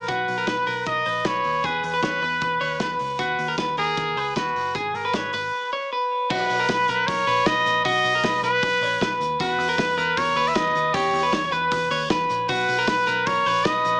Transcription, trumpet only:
0.00 0.11 A#4 medium
0.09 0.87 B4 medium
0.87 1.28 D#5 loud
1.27 1.67 C#5 medium
1.66 1.84 B4 medium
1.85 2.97 B4 loud
3.21 3.56 B4 medium
3.79 4.32 G#4 loud
4.37 4.77 F#4 medium
4.76 4.97 G#4 medium
4.95 5.16 A#4 medium
5.15 5.72 B4 medium
6.30 7.09 B4 medium
7.07 7.48 C#5 loud
7.46 7.84 D#5 loud
7.85 8.39 D#5 loud
8.44 9.17 B4 loud
9.40 10.19 B4 medium
10.18 10.50 C#5 loud
10.48 10.57 E5 medium
10.56 10.96 D#5 loud
10.95 11.54 C#5 medium
11.53 12.03 B4 medium
12.49 13.28 B4 loud
13.27 13.66 C#5 loud
13.65 13.99 D#5 loud

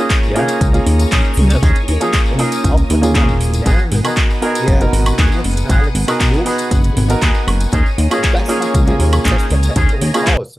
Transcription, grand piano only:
0.00 0.32 A#3 medium
0.00 0.32 C#4 medium
0.00 0.33 F4 medium
0.00 0.33 G#4 medium
0.35 0.70 A#3 medium
0.35 0.71 C#4 medium
0.35 0.71 F4 medium
0.35 0.71 G#4 loud
0.73 1.97 A#3 medium
0.73 1.98 C#4 medium
0.73 1.98 F4 medium
0.73 1.98 G#4 loud
2.01 2.36 A#3 medium
2.01 2.36 C#4 medium
2.01 2.36 F4 medium
2.01 2.36 G#4 medium
2.38 2.99 A#3 medium
2.38 2.99 C#4 medium
2.38 3.00 F4 medium
2.38 3.00 A#4 medium
3.02 3.64 A#3 medium
3.02 3.64 C#4 medium
3.02 3.65 F4 medium
3.02 3.65 G#4 loud
4.04 4.39 B3 medium
4.04 4.39 D#4 medium
4.04 4.39 F#4 medium
4.04 4.40 A#4 medium
4.42 4.77 B3 medium
4.42 4.77 D#4 medium
4.42 4.78 F#4 medium
4.42 4.78 A#4 loud
4.80 6.04 B3 medium
4.80 6.05 D#4 medium
4.80 6.05 F#4 medium
4.80 6.05 A#4 loud
6.07 6.42 B3 medium
6.07 6.43 D#4 medium
6.07 6.43 F#4 medium
6.07 6.43 A#4 medium
6.45 7.06 B3 medium
6.45 7.06 D#4 medium
6.45 7.07 F#4 medium
6.45 7.07 B4 medium
7.08 7.71 B3 medium
7.08 7.71 D#4 medium
7.08 7.71 F#4 medium
7.08 7.72 A#4 loud
8.10 8.46 A#3 medium
8.10 8.46 C#4 medium
8.10 8.46 F4 medium
8.10 8.46 G#4 medium
8.48 8.84 A#3 loud
8.48 8.84 C#4 medium
8.48 8.84 F4 medium
8.48 8.84 G#4 loud
8.86 10.11 A#3 medium
8.86 10.11 C#4 medium
8.86 10.11 F4 medium
8.86 10.12 G#4 loud
10.14 10.37 A#3 medium
10.14 10.37 C#4 medium
10.14 10.37 F4 medium
10.14 10.37 G#4 medium

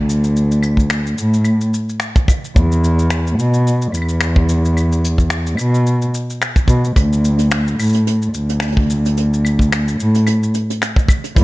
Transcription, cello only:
0.00 1.10 D2 medium
1.18 1.66 A2 medium
2.56 3.31 E2 medium
3.38 3.86 B2 medium
3.93 5.51 E2 medium
5.58 6.06 B2 medium
6.68 6.87 B2 medium
6.96 7.71 D2 medium
7.78 8.26 A2 medium
8.34 9.91 D2 medium
9.99 10.47 A2 medium
11.36 11.44 E2 loud

